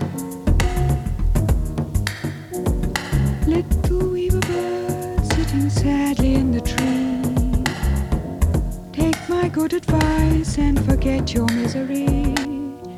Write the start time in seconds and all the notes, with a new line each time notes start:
0.01 low conga
0.18 cabasa
0.31 cabasa
0.47 E1, low conga, cabasa
0.60 finger snap, kick
0.77 C#2, cabasa
0.89 low conga, cabasa
1.06 E1, cabasa
1.19 E1
1.35 G#2, low conga, cabasa
1.49 D#2, kick, cabasa
1.65 cabasa
1.78 low conga
1.95 G#2, cabasa
2.07 finger snap, cabasa
2.24 low conga, cabasa
2.54 cabasa
2.66 kick, low conga, cabasa
2.83 D#2, cabasa
2.96 finger snap
3.12 C#2, low conga, cabasa
3.26 cabasa
3.42 D#2, cabasa
3.55 low conga
3.71 D#2, cabasa
3.84 kick, cabasa
4.00 low conga, cabasa
4.29 G#2, cabasa
4.42 finger snap, low conga, cabasa
4.60 cabasa
4.89 low conga, cabasa
5.02 cabasa
5.18 G#2, cabasa
5.30 finger snap, kick, low conga
5.48 cabasa
5.60 cabasa
5.76 kick, low conga, cabasa
6.06 cabasa
6.19 E2, kick, cabasa
6.35 low conga, cabasa
6.65 G#2, cabasa
6.78 finger snap, low conga, cabasa
6.95 cabasa
7.24 low conga, cabasa
7.37 kick, cabasa
7.53 E2, cabasa
7.66 finger snap, low conga
7.82 C#2, cabasa
7.96 cabasa
8.12 E2, low conga, cabasa
8.42 E2, cabasa
8.54 kick, low conga, cabasa
8.71 cabasa
9.00 G#2, low conga, cabasa
9.13 finger snap, cabasa
9.30 cabasa
9.43 low conga
9.59 cabasa
9.72 cabasa
9.88 E1, low conga, cabasa
10.01 finger snap, kick
10.18 C#2, cabasa
10.30 low conga, cabasa
10.47 E1, cabasa
10.60 E1
10.76 G#2, low conga, cabasa
10.90 D#2, kick, cabasa
11.07 cabasa
11.19 low conga
11.36 G#2, cabasa
11.48 finger snap, cabasa
11.65 low conga, cabasa
11.95 cabasa
12.07 kick, low conga, cabasa
12.24 D#2, cabasa
12.37 finger snap